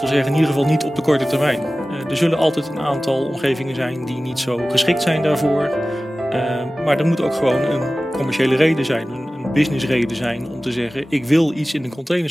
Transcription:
<<
  \new Staff \with { instrumentName = "Grand piano" } { \time 4/4 \key c \major \tempo 4 = 101 <g' e''>8 <b' g''>8 <a' f''>8. <g' e''>16 <f' d''>8. <e' c''>16 <d' b'>8 <f' d''>8 | <e' c''>8. <d' b'>16 <e' c''>2~ <e' c''>8 r8 | <g' d''>8 <a' f''>8 <g' e''>16 <a' f''>16 <g' e''>16 <f' d''>16 <f' c''>8. <g' e''>16 <a' f''>8. <f' d''>16 | <e' c''>8 <g' e''>16 <e' c''>16 <f' d''>16 <d' b'>16 <e' c''>16 <c' a'>16 <d' b'>8 <b g'>8 <d' b'>4 |
<c, g, e g c' e' c''>1 | }
  \new Staff \with { instrumentName = "Grand piano" } { \clef bass \time 4/4 \key c \major c8 e8 d8 c8 b,8 d8 g8 f8 | e8 d8 e8 f8 fis8 e8 d8 c8 | b,4 g,4 a,4 c4 | g4 e4 g4 f8 d8 |
r1 | }
>>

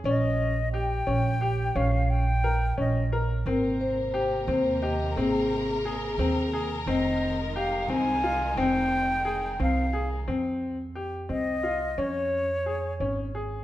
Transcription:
<<
  \new Staff \with { instrumentName = "Flute" } { \time 5/8 \key f \minor \tempo 4 = 88 ees''4 g''4. | f''8 g''4 ees''8. r16 | r2 r8 | r2 r8 |
ees''4 f''8 aes''4 | g''4. f''8. r16 | r4. ees''4 | des''2 r8 | }
  \new Staff \with { instrumentName = "Vibraphone" } { \time 5/8 \key f \minor r2 r8 | r2 r8 | bes'8 c''4 c''8 ees''8 | aes'2 r8 |
r2 r8 | r2 r8 | r2 r8 | r2 r8 | }
  \new Staff \with { instrumentName = "Grand piano" } { \time 5/8 \key f \minor des'4 g'8 des'8 g'8 | des'4 bes'8 des'8 bes'8 | c'4 g'8 c'8 g'8 | c'4 aes'8 c'8 aes'8 |
c'4 g'8 c'8 f'8 | c'4 aes'8 c'8 aes'8 | c'4 g'8 c'8 f'8 | des'4 aes'8 des'8 aes'8 | }
  \new Staff \with { instrumentName = "String section" } { \clef bass \time 5/8 \key f \minor << { r2 r8 | r2 r8 | bes'2~ bes'8~ | bes'2~ bes'8~ |
bes'2~ bes'8~ | bes'2~ bes'8 | r2 r8 | r2 r8 | } \\ { r2 r8 | r2 r8 | <c bes>2~ <c bes>8~ | <c bes>2~ <c bes>8 |
<ees aes>2~ <ees aes>8~ | <ees aes>2~ <ees aes>8 | r2 r8 | r2 r8 | } >> }
  \new Staff \with { instrumentName = "Upright bass" } { \clef bass \time 5/8 \key f \minor bes,,4. bes,,4 | bes,,4. bes,,4 | aes,,4. ees,4 | aes,,4. ees,4 |
f,,4. c,4 | f,,4. c,4 | f,4. c,4 | f,4. aes,,4 | }
>>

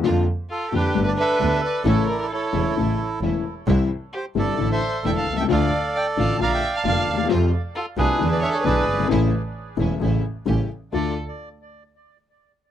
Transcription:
<<
  \new Staff \with { instrumentName = "Bandoneon" } { \time 4/4 \key d \minor \tempo 4 = 132 << { r4 a'8 b'8. d''16 e''4 d''8 | cis''8 d''16 d''16 cis''4 r2 | r4 c''8 d''8. e''8. g''16 a''8 g''16 | f''4 g''8 a''8 bes''16 g''8 a''16 a''8. r16 |
r4 a'8 b'8. d''16 e''16 cis''16 d''4 | r1 | d''8 r2. r8 | } \\ { r4. d'4 <a' b'>4. | <e' a'>4 <e' a'>2 r4 | r4. a'8. a'4.~ a'16 | <a' d''>2 <d'' f''>4 <d'' f''>4 |
r4. <d' gis'>4. <gis' b'>4 | r1 | r1 | } >> }
  \new Staff \with { instrumentName = "Violin" } { \time 4/4 \key d \minor r4 f'8 g'8. b'16 b'4 b'8 | a'8 bes'16 bes'16 a'4 r2 | r4 g'8 a'8. c''8. e''16 f''8 e''16 | d''4 d''8 f''8 f''16 e''8 f''16 f''8. r16 |
r4 f'8 gis'8. b'16 cis''16 a'16 b'4 | r1 | a'8 r2. r8 | }
  \new Staff \with { instrumentName = "String section" } { \time 4/4 \key d \minor <bes d' f'>8 r4 <bes d' f'>8 <a b g'>8 r8 <a b g'>8 r8 | <a cis' e'>8 r4 <a cis' e'>8 <a cis' e'>8 r8 <a cis' e'>8 r8 | <g c' e'>8 r4 <g c' e'>8 <a d' e'>8 r8 <a d' e'>8 r8 | <a d' f'>8 r4 <a d' f'>8 <bes d' f'>8 r8 <bes d' f'>8 r8 |
<a c' f'>8 r4 <a c' f'>8 <gis d' e'>8 r8 <gis d' e'>8 r8 | <a cis' e'>8 r4 <a cis' e'>8 <a cis' e'>8 r8 <a cis' g'>8 r8 | <a d' f'>8 r2. r8 | }
  \new Staff \with { instrumentName = "Upright piano" } { \clef bass \time 4/4 \key d \minor <f, d f bes f'>8 r4 <f, d f bes f'>8 <g,, g, d a b g'>8 r8 <d, d a b g'>8 r8 | <a,, a, cis e a e'>8 r4 <e,, e, cis e a e'>8 <a,, a, cis e a e'>8 r8 <e,, e, cis e a e'>8 r8 | <c, c e g e'>8 r4 <g,, g, c e g e'>8 <a,, a, d e a e'>8 r8 <e,, e, d e a e'>8 r32 b,,32 c,32 cis,32 | <d, d f a f'>8 r4 <a,, a, d f a f'>8 <bes,, bes, d f bes f'>8 r8 <f,, f, d f bes f'>8 r32 d,32 ees,32 e,32 |
<f, c f a f'>8 r4 <c, c f a f'>8 <e, d e gis b e'>8 r8 <b,, b, d gis b e'>8 r32 fis,,32 g,,32 gis,,32 | <a,, a, cis e a e'>8 r4 <e,, e, cis e a e'>8 <a,, a, cis e a e'>8 r8 <a,, a, cis g a e'>8 r8 | <d, a d' f'>8 r2. r8 | }
  \new Staff \with { instrumentName = "Double bass" } { \clef bass \time 4/4 \key d \minor f,8 r4 f,8 g,,8 r8 d,8 r8 | a,,8 r4 e,,8 a,,8 r8 e,,8 r8 | c,8 r4 g,,8 a,,8 r8 e,,8 c,8 | d,8 r4 a,,8 bes,,8 r8 f,,8 ees,8 |
f,8 r4 c,8 e,8 r8 b,,8 g,,8 | a,,8 r4 e,,8 a,,8 r8 a,,8 r8 | d,8 r2. r8 | }
>>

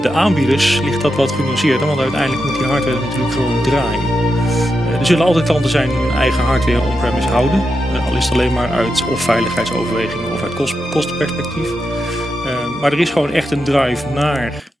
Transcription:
<<
  \new Staff \with { instrumentName = "Violin section" } { \time 3/4 \key g \minor \tempo 4 = 62 bes''4 c'''4 d'''4 | bes''4. g''8 r4 | c'''4 a''4 bes''4 | c'''4. d'''8 ees'''4 |
d'''4. f''8 fis''4 | }
  \new Staff \with { instrumentName = "Violin section" } { \time 3/4 \key g \minor bes'8 d''8 c''8 bes'8 bes'8 c''8 | d''8 bes'4. c''8 d''8 | c''8 ees''8 f''8 ees''8 g''4 | f''8 ees''8 d''4 c''8 c''8 |
bes'4 bes'8 g'8 a'4 | }
  \new Staff \with { instrumentName = "Viola section" } { \time 3/4 \key g \minor << { bes'4 g'2 | g'4 bes'8 bes'8 d''4 | bes'16 c''16 bes'16 c''16 bes'16 c''16 bes'16 c''16 bes'16 c''16 bes'16 c''16 | a'16 c''16 a'16 c''16 a'16 c''16 a'16 c''16 a'16 c''16 a'16 c''16 |
bes'16 d''16 bes'16 d''16 bes'16 g'16 bes'16 g'16 c''16 d''16 c''16 d''16 | } \\ { d'8 f'8 ees'4 d'4 | d'8 ees'8 d'4 d'4 | c'16 ees'16 c'16 ees'16 c'16 ees'16 c'16 ees'16 c'16 ees'16 c'16 ees'16 | f'16 ees'16 f'16 ees'16 f'16 ees'16 f'16 ees'16 f'16 ees'16 f'16 ees'16 |
f'16 d'16 f'16 d'16 bes16 d'16 bes16 d'16 c'16 d'16 c'16 d'16 | } >> }
  \new Staff \with { instrumentName = "Cello section" } { \clef bass \time 3/4 \key g \minor g,2 a,4 | bes,2. | c2. | f,2. |
bes,4 d2 | }
  \new Staff \with { instrumentName = "Double bass section" } { \clef bass \time 3/4 \key g \minor g,,2 a,,4 | bes,,2. | c,2. | f,,2. |
bes,,4 d,2 | }
>>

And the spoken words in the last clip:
de aanbieders ligt dat wat genuanceerder, want uiteindelijk moet die hardware natuurlijk gewoon draaien. Uh, er zullen altijd klanten zijn die hun eigen hardware on-premise houden. Uh, al is het alleen maar uit of veiligheidsoverwegingen of uit kost, kostenperspectief. Maar er is gewoon echt een drive naar